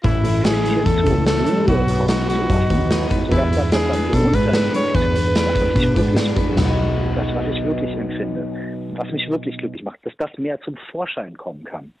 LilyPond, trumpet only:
\new Staff \with { instrumentName = "Trumpet" } { \time 4/4 \key b \mixolydian \tempo 4 = 148 e'4 gis'4 a'4 a'4 | fis'4 fis'8 fis'2 r8 | e'4 gis'4 a'8 b'4 cis''8 | b'2. r4 |
r1 | r1 | }